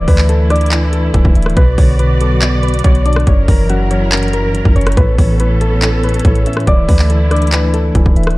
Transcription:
Already playing: D3 E3 A3 E4 A4 D5 E5
0.08 D2 A3 B4, kick, open hi-hat
0.18 clap
0.29 E3 A4, closed hi-hat
0.50 D4 D5, cross-stick, closed hi-hat
0.56 closed hi-hat
0.61 closed hi-hat
0.66 closed hi-hat
0.72 E3 B4, clap, closed hi-hat
0.93 A4, closed hi-hat
1.14 D1 E3, kick, closed hi-hat
1.25 D1, kick
1.35 D1 E5, closed hi-hat
1.42 cross-stick, closed hi-hat
1.50 closed hi-hat
1.57 B1 B2 B3 F#4 B4 D5, kick, closed hi-hat
1.78 B1 D3 C#5, kick, open hi-hat
1.99 B2 B4, closed hi-hat
2.21 F#3 A4, closed hi-hat
2.42 B2, clap, closed hi-hat
2.63 B4, closed hi-hat
2.68 closed hi-hat
2.74 closed hi-hat
2.79 closed hi-hat
2.84 B1 B2 C#5, kick, closed hi-hat
2.95 closed hi-hat
3.05 D4 D5, closed hi-hat
3.13 cross-stick, closed hi-hat
3.20 closed hi-hat
3.27 F#1 F#2 F#3 E4 A#4 C#5, kick, closed hi-hat
3.48 F#1 E3 A#4, kick, open hi-hat
3.69 F#2 F#4, closed hi-hat
3.91 F#3 C#5, closed hi-hat
4.12 F#2 A#4, clap, closed hi-hat
4.17 closed hi-hat
4.23 closed hi-hat
4.28 closed hi-hat
4.33 A#4, closed hi-hat
4.54 F#2, closed hi-hat
4.65 F#1, kick
4.76 F#1 C#4 C#5, closed hi-hat
4.81 closed hi-hat
4.87 cross-stick, closed hi-hat
4.92 closed hi-hat
4.97 A1 A2 B3 C#4 A4 B4, kick, closed hi-hat
5.18 A1 E3 C#5, kick, open hi-hat
5.40 A2 B4, closed hi-hat
5.61 A3 A4, closed hi-hat
5.82 A2, clap, closed hi-hat
6.03 B4, closed hi-hat
6.09 closed hi-hat
6.14 closed hi-hat
6.19 closed hi-hat
6.25 A1 A2 C#5, kick, closed hi-hat
6.35 closed hi-hat
6.46 C#4 E5, closed hi-hat
6.53 cross-stick, closed hi-hat
6.60 closed hi-hat
6.67 D1 D3 E3 A3 E4 D5, kick, closed hi-hat
6.89 D2 A3 B4, kick, open hi-hat
6.99 clap
7.10 E3 A4, closed hi-hat
7.31 D4 D5, cross-stick, closed hi-hat
7.36 closed hi-hat
7.42 closed hi-hat
7.47 closed hi-hat
7.52 E3 B4, clap, closed hi-hat
7.74 A4, closed hi-hat
7.95 D1 E3, kick, closed hi-hat
8.06 D1, kick
8.16 D1 E5, closed hi-hat
8.23 cross-stick, closed hi-hat
8.30 closed hi-hat

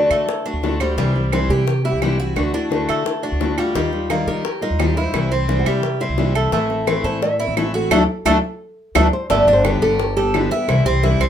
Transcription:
Already playing: D3 A3 D4 F#4 D5
0.10 D3 A3, high bongo, claves
0.28 muted steel-string acoustic guitar stroke, high bongo
0.46 A3 D4 F#4, high bongo
0.53 D2
0.63 D3 A3 D4 F#4, high bongo, low bongo
0.80 G3 A3 D4 F#4 C5, claves
0.97 C2 C3 E3 G3 C4 E4, high bongo
1.15 G3 C4 E4, high bongo
1.32 C3 E3 G3 C4 E4, high bongo, claves
1.49 C3 G4, high bongo
1.67 muted steel-string acoustic guitar stroke, high bongo
1.84 G3 C4 E4 G4, high bongo
1.93 C2
2.01 C3 E3 G3 C4 E4 G4, high bongo, low bongo, claves
2.19 G3 C4 E4 F#4
2.36 D2 D3 A3 D4 F#4, high bongo, claves
2.53 A3 D4 E4 F#4, high bongo
2.70 D3 A3 D4 F#4, high bongo
2.88 D3 A3, high bongo, claves
3.05 muted steel-string acoustic guitar stroke, high bongo
3.23 A3 D4 F#4, high bongo
3.32 D2
3.40 D3 A3 D4 F#4, high bongo, low bongo
3.58 G3 A3 D4 F4 F#4, claves
3.74 D#2 D#3 G3 D#4 F4, high bongo
3.92 G3 D#4 F4, high bongo
4.10 D#3 G3 A#3 D#4 F4, high bongo, claves
4.27 D#3 G4 A#4, high bongo
4.44 muted steel-string acoustic guitar stroke, high bongo
4.61 G3 D#4 F4 A#4, high bongo
4.70 D#2
4.79 D#3 G3 D#4 F4 G4, high bongo, low bongo, claves
4.96 G3 D#4 E4 F4 C5
5.13 C2 C3 E3 G3 C4 E4, high bongo, claves
5.31 G3 C4 E4, high bongo
5.48 C3 E3 G3 C4 E4, high bongo
5.59 F#5
5.66 C3 G3 E5, high bongo, claves
5.83 muted steel-string acoustic guitar stroke, high bongo
6.00 G3 C4 E4 E5, high bongo
6.09 C2
6.17 C3 E3 G3 C4 E4, high bongo, low bongo
6.35 G3 A3 C4 E4 A4, claves
6.52 A1 E3 A3 C4 E4, high bongo
6.69 A3 C4 E4, high bongo
6.87 E3 A3 C4 E4, high bongo, claves
7.04 A2 A4 C5, high bongo
7.22 E5, muted steel-string acoustic guitar stroke, high bongo
7.39 A3 C4 E4, high bongo
7.47 A1
7.57 E3 A3 C4 E4 A4, high bongo, low bongo, claves
7.74 A3 C4 E4 F#4 A4
7.91 D2 F#3 A3 D4, low bongo, claves
8.25 D2 F#3 A3 D4, low bongo, claves
8.95 D2 F#3 A3 D4 B4, low bongo, claves
9.13 C5
9.30 G1 D3 G3 A3 B3 G4 D5, high bongo
9.47 G1 G3 B3 D4 G4
9.53 C5
9.64 D3 G3 B3 G4 B4, high bongo, claves
9.82 G1 G4 A4, high bongo
9.99 muted steel-string acoustic guitar stroke, high bongo
10.16 G3 B3 G4 A4, high bongo
10.34 D3 G3 B3 G4, high bongo, low bongo, claves
10.51 G3 B3 E4 G4 B4, high bongo
10.68 C2 C3 E3 G3 C4 E4 C5, high bongo, claves
10.85 C2 G3 C4 E4 G4
11.03 C3 E3 G3 C4 E4, high bongo
11.20 C2 C4, high bongo, claves

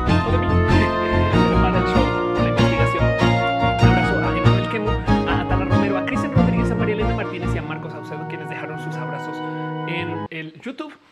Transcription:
Already playing: B2 F#3 B3 F#4 D#5 D#6
0.06 F1 F2 A3 D#4 F4 A5
0.28 F1 F2 A3 D#4 G5
0.48 F1 F2 D#4 F4 A4 A5
0.69 F1 F2 A3 D#4 F4 C5 D#5 A5
0.91 F4
1.11 F1 F2 C3 D#4 F4 A5
1.32 A#1 A#2 F#3 D#4 F#4 A#4 A#5 D#6
1.36 F#4
1.52 A#1 A#2 A#3 D#4 F4 G#5
1.73 A#1 A#2 D#4 F#4 D#5 A#5
1.93 A#1 A#2 F3 D4 F4 A#5
1.97 D6
2.16 A#3
2.35 A#1 A#2 D4 F4 D5 A#5
2.57 A#1 A#2 F3 C#4 F4 A#4 C#5 A#5 C#6
2.77 A#1 A#2 A#3 C#4 D#4 F4 A#4 G#5 C#6
2.97 A#1 A#2 C#4 F4 A#4 D#5 A#5 C#6
3.19 A#1 A#2 F3 C#4 F4 A#4 C#5 F5 A#5 C#6
3.40 F4 A#4 C#6
3.60 A#1 A#2 F3 C#4 F4 A#4 A#5 C#6
3.80 A#1 A#2 D#3 A#3 D#4 A#4 F#5 A#5 D#6
4.02 A#1 A#2 A#3 C#4 D#4 A#4 G#5 D#6
4.23 A#1 A#2 A#3 D#4 A#4 C#5 A#5 D#6
4.43 A#1 A#2 D#3 A#3 D#4 A#4 D#5 A#5 D#6
4.65 D#4 A#4 D#6
4.85 A#1 A#2 F#3 A#3 D#4 A#4 A#5 D#6
5.07 G#1 G#2 D#3 C#4 D#4 G#4 C#5 G#5 D#6
5.28 G#1 G#2 C#4 D#4 C#5 F#5 D#6
5.49 G#1 G#2 C#4 D#4 C#5 G#5 D#6
5.70 G#1 G#2 D#3 C#4 D#4 C#5 D#5 G#5 D#6
5.91 D#4 C#5 D#6
6.14 G#1 G#2 D#3 C#4 D#4 C#5 G#5 D#6
6.35 A#1 A#2 F3 D4 F4 A#4 F5 D6
6.56 A#1 A#2 F3 A#3 B3 F4 A#4 D#5 D6
6.78 A#1 A#2 F3 D4 F4 A#4 F5 D6
6.99 A#1 A#2 F3 F4 A#4 F5 D6
7.20 D4 A#4 D6
7.24 D#4 F4
7.41 A#1 A#2 F3 A#4 F5 D6
7.46 D#3 D4 F4
7.51 A#3
7.55 D#4
7.60 F#4 F#5
7.64 D#3 D#4 F#4 A#5
8.73 D#3
8.77 B3
8.81 D#4
8.86 F#4
8.91 B4 B5
9.98 G#2
10.03 B3
10.07 D#4
10.12 G#4 G#5
10.17 G#3 D#4

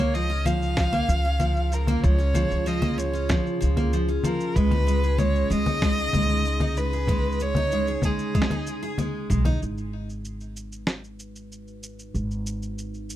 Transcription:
Already playing: C#2 C#3 D#4 C#5
0.00 A#3
0.15 F3 D#5, shaker
0.28 C#4, shaker
0.46 F3 F5, low conga, shaker
0.62 shaker
0.77 F3, kick, snare, shaker
0.93 A#3, low conga, shaker
1.09 C#2 F3, shaker
1.25 C#4 F4
1.40 F3, low conga, shaker
1.56 shaker
1.67 G#4
1.72 F3 A#4, shaker
1.87 A#3, low conga, shaker
2.04 C#2 F3 C#5, kick, shaker
2.18 C#4, shaker
2.34 F3, low conga, shaker
2.51 C#2, shaker
2.66 F3 D#5, shaker
2.82 A#3, low conga, shaker
2.98 F3 C#5, shaker
3.13 C#4, shaker
3.29 F3, kick, snare, low conga, shaker
3.46 shaker
3.60 C#2 F3, shaker
3.77 A#3, low conga, shaker
3.93 F3, shaker
4.08 C#4, shaker
4.23 F3 A#4, low conga, shaker
4.40 shaker
4.55 C#2 G#3 B4, kick, shaker
4.71 D#4, low conga, shaker
4.87 G#3, shaker
5.03 G#4, shaker
5.18 G#3 C#5, low conga, shaker
5.36 shaker
5.50 C#2 G#3 D#4 D#5, shaker
5.66 D#4, low conga, shaker
5.82 G#3, kick, snare, shaker
5.98 G#4, shaker
6.13 C#2 G#3, low conga, shaker
6.17 low conga
6.22 low conga
6.26 low conga
6.30 low conga, shaker
6.33 low conga
6.37 low conga
6.41 G#3, low conga
6.46 shaker
6.60 D#4, low conga, shaker
6.77 G#3 B4, shaker
6.93 G#4, shaker
7.07 G#3, kick, low conga, shaker
7.32 shaker
7.40 G#3 C#5, shaker
7.55 D#4, low conga, shaker
7.71 G#3, shaker
7.87 G#4, shaker
8.02 G#3 G#4, kick, low conga, shaker
8.19 shaker
8.35 G#3, kick, shaker
8.42 snare
8.50 D#4, low conga, shaker
8.67 G#3, shaker
8.83 G#4, shaker
8.98 G#3, low conga, shaker
9.30 B1 G#3, kick, shaker
9.45 D#4, low conga, shaker
9.61 G#1 G#3, shaker
9.78 shaker
10.09 B4, shaker
10.25 shaker
10.40 shaker
10.56 shaker
10.72 shaker
10.86 F#4, snare, shaker
11.04 shaker
11.19 shaker
11.36 shaker
11.52 shaker
11.68 shaker
11.83 shaker
11.99 shaker
12.14 G#1, shaker
12.31 shaker
12.46 shaker
12.62 shaker
12.78 shaker
12.94 shaker
13.10 shaker

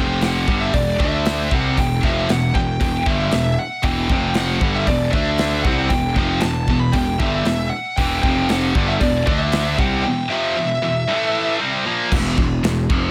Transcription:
Already playing: F1 F2 C3 F3 G5
0.21 F#5, snare, open hi-hat
0.47 G1 G2 D3 G3, kick
0.60 E5
0.72 E1 E2 B2 D5, kick, open hi-hat
0.98 D2 D3 A3 D4 E5, kick
1.25 snare, open hi-hat
1.50 C2 C3 G3 C4 F#5, kick
1.76 E1 E2 B2 G5, kick, open hi-hat
2.03 F1 F2 C3 F3 E5, kick
2.29 E1 E2 B2 F#5, snare, open hi-hat
2.55 E1 E2 B2 G5, kick
2.81 E1 E2 B2, kick, open hi-hat
3.06 G1 G2 D3 G3 E5, kick
3.31 E1 E2 B2, snare, open hi-hat
3.59 F#5
3.83 E1 E2 B2 E3 G5, kick, open hi-hat
4.09 F1 F2 C3 F3 G5, kick
4.34 F#5, snare, open hi-hat
4.61 G1 G2 D3 G3, kick
4.76 E5
4.87 E1 E2 B2 D5, kick, open hi-hat
5.12 D2 D3 A3 D4 E5, kick
5.38 snare, open hi-hat
5.63 C2 C3 G3 C4 F#5, kick
5.89 E1 E2 B2 G5, kick, open hi-hat
6.16 F1 F2 C3 F3 G5, kick
6.41 E1 E2 B2 A5, snare, open hi-hat
6.68 E1 E2 B2, kick
6.80 B5
6.92 E1 E2 B2 G5, kick, open hi-hat
7.19 G1 G2 D3 G3 E5, kick
7.45 E1 E2 B2, snare, open hi-hat
7.70 F#5
7.97 E1 E2 B2 E3 G5, kick, open hi-hat
8.22 F1 F2 C3 F3 G5, kick
8.49 F#5, snare, open hi-hat
8.75 G1 G2 D3 G3, kick
8.88 E5
9.01 E1 E2 B2 D5, kick, open hi-hat
9.26 D2 D3 A3 D4 E5, kick
9.52 snare, open hi-hat
9.78 C2 C3 G3 C4 F#5, kick
10.03 E2 B2 G5
10.30 F2 C3 F3 E5
10.57 E2 B2
10.83 E2 B2
11.09 A2 E3 A3
11.60 C3 G3 C4
11.85 A#2 F3 A#3
12.11 E1 E2 B2 E3, kick, crash
12.37 E1 E2 B2, kick
12.63 E1 E2 B2, snare, crash
12.90 F1 F2 C3 F3, kick

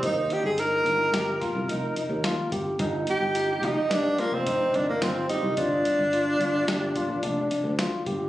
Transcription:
0.03 D#2 D#4, kick, closed hi-hat
0.30 G4, closed hi-hat
0.44 G1 G#4
0.58 D#4 A#4, closed hi-hat
0.85 G1 D#4, closed hi-hat
1.13 G1 G4, snare, closed hi-hat
1.41 F4, kick, snare, closed hi-hat
1.55 C2
1.68 F1 D#4, closed hi-hat
1.96 D#4, closed hi-hat
2.10 D#2
2.24 F4, snare, closed hi-hat
2.52 G1 G4, kick, closed hi-hat
2.79 G1 D#4, kick, closed hi-hat
3.07 G4, closed hi-hat
3.21 G1
3.35 D#4, closed hi-hat
3.62 F1 D#4, closed hi-hat
3.90 G2 D4 G4, snare, closed hi-hat
4.18 A#3 F4, snare, closed hi-hat
4.32 F1 C4
4.47 D#4, kick, closed hi-hat
4.73 G1 D4 D#4, closed hi-hat
4.89 A#3
5.01 G1 C4 F4, snare, closed hi-hat
5.29 D#4 G4, closed hi-hat
5.43 C2
5.57 G1 D4 F4, kick, closed hi-hat
5.85 closed hi-hat
5.99 G1
6.13 F4, closed hi-hat
6.39 G1 F4, closed hi-hat
6.68 G1 G4, snare, closed hi-hat
6.96 F4, kick, closed hi-hat
7.09 A#1
7.23 F1 D4, closed hi-hat
7.51 D4, closed hi-hat
7.64 D2
7.79 F4, snare, closed hi-hat
8.06 G1 G4, kick, closed hi-hat

